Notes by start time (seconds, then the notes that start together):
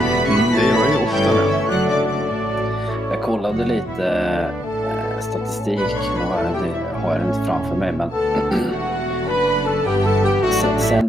Already playing: B4 B5 B6
0.00 E1 E3 G3 B3 E4 G4 B5
0.17 B3 E4
0.25 C#4 C#6 C#7
0.34 G3 B3 G4 B5 B6
0.53 A1 E3 A3 E4 A4 C#5 A5 A6
0.73 B3 C#4 C#5 B5 B6
0.92 A3 E4 A4 A5 A6
1.11 G1 E3 G3 C#4 A4 C#5 G5 G6
1.30 D3 D5 D6
1.49 E3 E5 E6
1.68 F#1 F#3 D4 F#4 A4 D5 F#5 F#6
1.89 D3 D5 D6
2.08 D3 D5 D6
2.28 A1 A2 F#3 D4 F#4 A4 D5 A5
2.87 A3 C#4 E4 A4 C#5
3.08 F#3
3.28 G3
3.47 F#1 F#2 F#3 F#4 F#5
3.85 E1 E2 E3 E4 E5
4.04 D2 D3 B3 D4 D5
4.24 A3
4.44 B3
4.64 A1 A2 A3 A4 A5
4.83 C#4
5.03 B3
5.21 A3
5.41 B3
5.60 C#4
5.77 B1 B2 A3 D4 B4 D5 B5
5.96 C#5 C#6
6.15 B4 B5
6.34 E1 E2 G3 E4 A4 E5 A5
6.53 G4 G5
6.72 E4 E5
6.91 A2 A3 C#4 E4 C#5 E5
6.95 A1
7.52 E1 E2
8.11 D2 A3 B3 D4 A4 D5 A5
8.49 G4 G5
8.69 E1 E2 A3 F#4 C#5 F#5
8.90 B4
9.10 C#5
9.26 F#1 F#2 D4 B4 D5 B5
9.66 A4 A5
9.84 G1 G2 E3 B3 G4 E5 G5
10.01 A4 A5
10.06 A4 A5
10.23 G4 G5
10.42 A1 A2 F#3 A3 D4 F#4 D5 F#5
10.61 D4 D5
10.80 E4 E5
10.98 E4